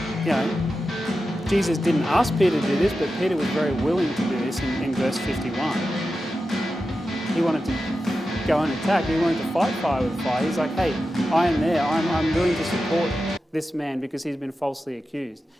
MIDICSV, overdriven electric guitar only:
0, 0, Header, 1, 2, 480
1, 0, Start_track
1, 0, Key_signature, 0, "minor"
1, 0, Tempo, 387847
1, 1817, Time_signature, 4, 2, 24, 8
1, 16554, End_track
2, 0, Start_track
2, 0, Title_t, "Overdriven electric guitar"
2, 0, Program_c, 0, 29
2, 0, Note_on_c, 0, 57, 96
2, 127, Note_off_c, 0, 57, 0
2, 136, Note_on_c, 0, 45, 74
2, 136, Note_on_c, 0, 52, 74
2, 351, Note_off_c, 0, 45, 0
2, 351, Note_off_c, 0, 52, 0
2, 385, Note_on_c, 0, 45, 86
2, 387, Note_on_c, 0, 52, 96
2, 398, Note_on_c, 0, 57, 106
2, 605, Note_off_c, 0, 45, 0
2, 606, Note_off_c, 0, 52, 0
2, 612, Note_off_c, 0, 57, 0
2, 628, Note_on_c, 0, 45, 73
2, 629, Note_on_c, 0, 52, 78
2, 838, Note_off_c, 0, 45, 0
2, 838, Note_off_c, 0, 52, 0
2, 863, Note_on_c, 0, 45, 78
2, 867, Note_on_c, 0, 52, 79
2, 1075, Note_off_c, 0, 45, 0
2, 1077, Note_off_c, 0, 52, 0
2, 1093, Note_on_c, 0, 45, 83
2, 1100, Note_on_c, 0, 52, 85
2, 1107, Note_on_c, 0, 57, 103
2, 1320, Note_off_c, 0, 45, 0
2, 1324, Note_off_c, 0, 52, 0
2, 1327, Note_off_c, 0, 57, 0
2, 1345, Note_on_c, 0, 52, 84
2, 1346, Note_on_c, 0, 45, 69
2, 1557, Note_off_c, 0, 52, 0
2, 1558, Note_off_c, 0, 45, 0
2, 1582, Note_on_c, 0, 45, 77
2, 1590, Note_on_c, 0, 52, 77
2, 1793, Note_off_c, 0, 45, 0
2, 1800, Note_off_c, 0, 52, 0
2, 1808, Note_on_c, 0, 45, 87
2, 1822, Note_on_c, 0, 52, 93
2, 1825, Note_on_c, 0, 57, 98
2, 2034, Note_off_c, 0, 52, 0
2, 2035, Note_off_c, 0, 45, 0
2, 2047, Note_off_c, 0, 57, 0
2, 2049, Note_on_c, 0, 52, 74
2, 2050, Note_on_c, 0, 45, 68
2, 2270, Note_off_c, 0, 52, 0
2, 2271, Note_off_c, 0, 45, 0
2, 2286, Note_on_c, 0, 45, 80
2, 2290, Note_on_c, 0, 52, 83
2, 2505, Note_off_c, 0, 45, 0
2, 2511, Note_off_c, 0, 52, 0
2, 2520, Note_on_c, 0, 45, 85
2, 2526, Note_on_c, 0, 52, 97
2, 2532, Note_on_c, 0, 57, 96
2, 2748, Note_off_c, 0, 45, 0
2, 2748, Note_off_c, 0, 52, 0
2, 2762, Note_off_c, 0, 57, 0
2, 2763, Note_on_c, 0, 45, 79
2, 2763, Note_on_c, 0, 52, 81
2, 2985, Note_off_c, 0, 45, 0
2, 2988, Note_off_c, 0, 52, 0
2, 3000, Note_on_c, 0, 45, 91
2, 3011, Note_on_c, 0, 52, 85
2, 3022, Note_on_c, 0, 57, 101
2, 3236, Note_off_c, 0, 45, 0
2, 3240, Note_off_c, 0, 52, 0
2, 3245, Note_on_c, 0, 55, 95
2, 3247, Note_off_c, 0, 57, 0
2, 3256, Note_on_c, 0, 62, 100
2, 3263, Note_on_c, 0, 67, 97
2, 3479, Note_off_c, 0, 55, 0
2, 3485, Note_off_c, 0, 62, 0
2, 3487, Note_on_c, 0, 51, 86
2, 3488, Note_off_c, 0, 67, 0
2, 3493, Note_on_c, 0, 58, 104
2, 3501, Note_on_c, 0, 63, 109
2, 3720, Note_off_c, 0, 51, 0
2, 3723, Note_off_c, 0, 58, 0
2, 3727, Note_off_c, 0, 63, 0
2, 3737, Note_on_c, 0, 57, 94
2, 3745, Note_on_c, 0, 60, 109
2, 3757, Note_on_c, 0, 64, 96
2, 3965, Note_off_c, 0, 57, 0
2, 3969, Note_off_c, 0, 60, 0
2, 3976, Note_off_c, 0, 64, 0
2, 3985, Note_on_c, 0, 57, 67
2, 3991, Note_on_c, 0, 60, 77
2, 4191, Note_off_c, 0, 57, 0
2, 4203, Note_off_c, 0, 60, 0
2, 4205, Note_on_c, 0, 57, 95
2, 4222, Note_on_c, 0, 60, 93
2, 4228, Note_on_c, 0, 64, 103
2, 4440, Note_off_c, 0, 57, 0
2, 4444, Note_off_c, 0, 60, 0
2, 4451, Note_off_c, 0, 64, 0
2, 4455, Note_on_c, 0, 57, 78
2, 4459, Note_on_c, 0, 60, 76
2, 4672, Note_off_c, 0, 57, 0
2, 4677, Note_off_c, 0, 60, 0
2, 4687, Note_on_c, 0, 57, 76
2, 4690, Note_on_c, 0, 60, 85
2, 4908, Note_off_c, 0, 57, 0
2, 4913, Note_off_c, 0, 60, 0
2, 4922, Note_on_c, 0, 57, 84
2, 4929, Note_on_c, 0, 60, 88
2, 4936, Note_on_c, 0, 64, 94
2, 5159, Note_off_c, 0, 57, 0
2, 5162, Note_off_c, 0, 60, 0
2, 5166, Note_off_c, 0, 64, 0
2, 5182, Note_on_c, 0, 57, 82
2, 5183, Note_on_c, 0, 60, 87
2, 5399, Note_off_c, 0, 57, 0
2, 5399, Note_off_c, 0, 60, 0
2, 5431, Note_on_c, 0, 57, 79
2, 5439, Note_on_c, 0, 60, 80
2, 5636, Note_off_c, 0, 57, 0
2, 5643, Note_off_c, 0, 60, 0
2, 5651, Note_on_c, 0, 57, 95
2, 5658, Note_on_c, 0, 60, 85
2, 5668, Note_on_c, 0, 64, 103
2, 5876, Note_off_c, 0, 57, 0
2, 5877, Note_off_c, 0, 60, 0
2, 5891, Note_on_c, 0, 57, 69
2, 5891, Note_on_c, 0, 60, 88
2, 5892, Note_off_c, 0, 64, 0
2, 6114, Note_off_c, 0, 57, 0
2, 6114, Note_off_c, 0, 60, 0
2, 6132, Note_on_c, 0, 60, 80
2, 6136, Note_on_c, 0, 57, 84
2, 6354, Note_off_c, 0, 60, 0
2, 6356, Note_off_c, 0, 57, 0
2, 6381, Note_on_c, 0, 57, 85
2, 6391, Note_on_c, 0, 60, 96
2, 6398, Note_on_c, 0, 64, 104
2, 6596, Note_off_c, 0, 60, 0
2, 6597, Note_off_c, 0, 57, 0
2, 6611, Note_on_c, 0, 60, 84
2, 6612, Note_on_c, 0, 57, 75
2, 6617, Note_off_c, 0, 64, 0
2, 6834, Note_off_c, 0, 57, 0
2, 6834, Note_off_c, 0, 60, 0
2, 6852, Note_on_c, 0, 57, 93
2, 6861, Note_on_c, 0, 60, 89
2, 6866, Note_on_c, 0, 64, 97
2, 7084, Note_off_c, 0, 57, 0
2, 7087, Note_on_c, 0, 52, 92
2, 7088, Note_off_c, 0, 60, 0
2, 7088, Note_off_c, 0, 64, 0
2, 7096, Note_on_c, 0, 59, 95
2, 7103, Note_on_c, 0, 64, 97
2, 7310, Note_off_c, 0, 52, 0
2, 7321, Note_off_c, 0, 59, 0
2, 7325, Note_on_c, 0, 52, 97
2, 7329, Note_off_c, 0, 64, 0
2, 7336, Note_on_c, 0, 59, 91
2, 7342, Note_on_c, 0, 64, 105
2, 7561, Note_off_c, 0, 52, 0
2, 7566, Note_off_c, 0, 59, 0
2, 7569, Note_off_c, 0, 64, 0
2, 7575, Note_on_c, 0, 57, 92
2, 7583, Note_on_c, 0, 60, 96
2, 7592, Note_on_c, 0, 64, 97
2, 7805, Note_off_c, 0, 57, 0
2, 7810, Note_off_c, 0, 60, 0
2, 7814, Note_off_c, 0, 64, 0
2, 7820, Note_on_c, 0, 57, 72
2, 7824, Note_on_c, 0, 60, 78
2, 8023, Note_off_c, 0, 57, 0
2, 8036, Note_off_c, 0, 60, 0
2, 8037, Note_on_c, 0, 57, 92
2, 8050, Note_on_c, 0, 64, 104
2, 8051, Note_on_c, 0, 60, 90
2, 8265, Note_off_c, 0, 57, 0
2, 8273, Note_off_c, 0, 60, 0
2, 8280, Note_on_c, 0, 57, 73
2, 8283, Note_off_c, 0, 64, 0
2, 8288, Note_on_c, 0, 60, 77
2, 8509, Note_off_c, 0, 57, 0
2, 8512, Note_off_c, 0, 60, 0
2, 8522, Note_on_c, 0, 57, 80
2, 8528, Note_on_c, 0, 60, 84
2, 8742, Note_off_c, 0, 57, 0
2, 8752, Note_off_c, 0, 60, 0
2, 8757, Note_on_c, 0, 57, 89
2, 8770, Note_on_c, 0, 60, 80
2, 8774, Note_on_c, 0, 64, 90
2, 8996, Note_off_c, 0, 57, 0
2, 9003, Note_off_c, 0, 60, 0
2, 9005, Note_off_c, 0, 64, 0
2, 9021, Note_on_c, 0, 57, 76
2, 9027, Note_on_c, 0, 60, 86
2, 9239, Note_off_c, 0, 57, 0
2, 9242, Note_off_c, 0, 60, 0
2, 9262, Note_on_c, 0, 57, 69
2, 9269, Note_on_c, 0, 60, 82
2, 9479, Note_off_c, 0, 57, 0
2, 9483, Note_off_c, 0, 60, 0
2, 9510, Note_on_c, 0, 57, 91
2, 9512, Note_on_c, 0, 60, 96
2, 9531, Note_on_c, 0, 64, 106
2, 9733, Note_off_c, 0, 57, 0
2, 9734, Note_off_c, 0, 60, 0
2, 9744, Note_off_c, 0, 64, 0
2, 9749, Note_on_c, 0, 57, 70
2, 9759, Note_on_c, 0, 60, 78
2, 9963, Note_off_c, 0, 57, 0
2, 9968, Note_off_c, 0, 60, 0
2, 9985, Note_on_c, 0, 57, 69
2, 9998, Note_on_c, 0, 60, 88
2, 10201, Note_off_c, 0, 57, 0
2, 10207, Note_off_c, 0, 60, 0
2, 10234, Note_on_c, 0, 57, 87
2, 10246, Note_on_c, 0, 60, 89
2, 10250, Note_on_c, 0, 64, 92
2, 10452, Note_off_c, 0, 57, 0
2, 10453, Note_off_c, 0, 60, 0
2, 10463, Note_off_c, 0, 64, 0
2, 10467, Note_on_c, 0, 57, 85
2, 10468, Note_on_c, 0, 60, 89
2, 10682, Note_off_c, 0, 57, 0
2, 10682, Note_off_c, 0, 60, 0
2, 10702, Note_on_c, 0, 57, 87
2, 10710, Note_on_c, 0, 60, 97
2, 10717, Note_on_c, 0, 64, 101
2, 10929, Note_off_c, 0, 57, 0
2, 10933, Note_off_c, 0, 60, 0
2, 10936, Note_off_c, 0, 64, 0
2, 10948, Note_on_c, 0, 55, 92
2, 10957, Note_on_c, 0, 62, 101
2, 10967, Note_on_c, 0, 67, 99
2, 11172, Note_off_c, 0, 55, 0
2, 11176, Note_on_c, 0, 51, 104
2, 11176, Note_on_c, 0, 58, 94
2, 11177, Note_off_c, 0, 62, 0
2, 11182, Note_off_c, 0, 67, 0
2, 11186, Note_on_c, 0, 63, 113
2, 11406, Note_off_c, 0, 51, 0
2, 11406, Note_off_c, 0, 58, 0
2, 11410, Note_on_c, 0, 57, 93
2, 11411, Note_off_c, 0, 63, 0
2, 11418, Note_on_c, 0, 60, 96
2, 11427, Note_on_c, 0, 64, 102
2, 11643, Note_off_c, 0, 57, 0
2, 11647, Note_off_c, 0, 60, 0
2, 11651, Note_off_c, 0, 64, 0
2, 11665, Note_on_c, 0, 57, 77
2, 11674, Note_on_c, 0, 60, 87
2, 11881, Note_off_c, 0, 57, 0
2, 11886, Note_off_c, 0, 60, 0
2, 11903, Note_on_c, 0, 57, 92
2, 11910, Note_on_c, 0, 60, 95
2, 11919, Note_on_c, 0, 64, 110
2, 12130, Note_off_c, 0, 57, 0
2, 12133, Note_off_c, 0, 60, 0
2, 12138, Note_off_c, 0, 64, 0
2, 12146, Note_on_c, 0, 57, 81
2, 12150, Note_on_c, 0, 60, 85
2, 12362, Note_off_c, 0, 57, 0
2, 12363, Note_off_c, 0, 60, 0
2, 12379, Note_on_c, 0, 57, 81
2, 12380, Note_on_c, 0, 60, 94
2, 12591, Note_off_c, 0, 57, 0
2, 12599, Note_off_c, 0, 60, 0
2, 12606, Note_on_c, 0, 57, 83
2, 12620, Note_on_c, 0, 60, 94
2, 12630, Note_on_c, 0, 64, 99
2, 12830, Note_off_c, 0, 57, 0
2, 12838, Note_off_c, 0, 60, 0
2, 12845, Note_on_c, 0, 57, 86
2, 12853, Note_off_c, 0, 64, 0
2, 12853, Note_on_c, 0, 60, 91
2, 13070, Note_off_c, 0, 57, 0
2, 13075, Note_off_c, 0, 60, 0
2, 13086, Note_on_c, 0, 57, 70
2, 13095, Note_on_c, 0, 60, 82
2, 13311, Note_off_c, 0, 57, 0
2, 13315, Note_off_c, 0, 60, 0
2, 13331, Note_on_c, 0, 57, 86
2, 13344, Note_on_c, 0, 60, 90
2, 13346, Note_on_c, 0, 64, 100
2, 13554, Note_off_c, 0, 60, 0
2, 13556, Note_off_c, 0, 57, 0
2, 13569, Note_on_c, 0, 60, 78
2, 13570, Note_off_c, 0, 64, 0
2, 13571, Note_on_c, 0, 57, 71
2, 13786, Note_off_c, 0, 57, 0
2, 13792, Note_off_c, 0, 60, 0
2, 13801, Note_on_c, 0, 57, 85
2, 13817, Note_on_c, 0, 60, 82
2, 14028, Note_off_c, 0, 57, 0
2, 14036, Note_off_c, 0, 60, 0
2, 14059, Note_on_c, 0, 57, 89
2, 14064, Note_on_c, 0, 60, 100
2, 14074, Note_on_c, 0, 64, 93
2, 14277, Note_off_c, 0, 57, 0
2, 14282, Note_off_c, 0, 60, 0
2, 14292, Note_on_c, 0, 57, 75
2, 14294, Note_off_c, 0, 64, 0
2, 14297, Note_on_c, 0, 60, 80
2, 14513, Note_off_c, 0, 57, 0
2, 14516, Note_off_c, 0, 60, 0
2, 14537, Note_on_c, 0, 57, 81
2, 14547, Note_on_c, 0, 60, 91
2, 14557, Note_on_c, 0, 64, 97
2, 14765, Note_off_c, 0, 57, 0
2, 14766, Note_on_c, 0, 52, 89
2, 14768, Note_off_c, 0, 64, 0
2, 14770, Note_off_c, 0, 60, 0
2, 14776, Note_on_c, 0, 59, 88
2, 14783, Note_on_c, 0, 64, 92
2, 14987, Note_off_c, 0, 52, 0
2, 14987, Note_off_c, 0, 59, 0
2, 14997, Note_off_c, 0, 64, 0
2, 15001, Note_on_c, 0, 59, 93
2, 15002, Note_on_c, 0, 52, 89
2, 15011, Note_on_c, 0, 64, 110
2, 15225, Note_off_c, 0, 52, 0
2, 15230, Note_on_c, 0, 43, 97
2, 15236, Note_off_c, 0, 59, 0
2, 15241, Note_off_c, 0, 64, 0
2, 15241, Note_on_c, 0, 50, 88
2, 15254, Note_on_c, 0, 55, 100
2, 15262, Note_on_c, 0, 59, 99
2, 15269, Note_on_c, 0, 62, 104
2, 15463, Note_off_c, 0, 62, 0
2, 15468, Note_on_c, 0, 62, 68
2, 15483, Note_off_c, 0, 59, 0
2, 15488, Note_on_c, 0, 59, 59
2, 15502, Note_off_c, 0, 55, 0
2, 15507, Note_on_c, 0, 55, 62
2, 15701, Note_off_c, 0, 43, 0
2, 15702, Note_off_c, 0, 50, 0
2, 15706, Note_on_c, 0, 43, 97
2, 15714, Note_off_c, 0, 55, 0
2, 15717, Note_on_c, 0, 50, 99
2, 15719, Note_on_c, 0, 55, 99
2, 15728, Note_off_c, 0, 59, 0
2, 15728, Note_off_c, 0, 62, 0
2, 15733, Note_on_c, 0, 59, 114
2, 15733, Note_on_c, 0, 62, 100
2, 15947, Note_off_c, 0, 62, 0
2, 15952, Note_on_c, 0, 62, 80
2, 15975, Note_off_c, 0, 59, 0
2, 15980, Note_on_c, 0, 59, 73
2, 15989, Note_off_c, 0, 55, 0
2, 15994, Note_on_c, 0, 55, 68
2, 16206, Note_off_c, 0, 50, 0
2, 16428, Note_off_c, 0, 62, 0
2, 16433, Note_on_c, 0, 62, 67
2, 16441, Note_off_c, 0, 59, 0
2, 16456, Note_off_c, 0, 55, 0
2, 16456, Note_on_c, 0, 59, 65
2, 16470, Note_on_c, 0, 55, 59
2, 16554, Note_off_c, 0, 43, 0
2, 16554, Note_off_c, 0, 55, 0
2, 16554, Note_off_c, 0, 59, 0
2, 16554, Note_off_c, 0, 62, 0
2, 16554, End_track
0, 0, End_of_file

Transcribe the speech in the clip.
you know, Jesus didn't ask Peter to do this, but Peter was very willing to do this in, in verse 51. He wanted to go and attack. He wanted to fight fire with fire. He's like, hey, I am there. I'm, I'm willing to support this man because he's been falsely accused.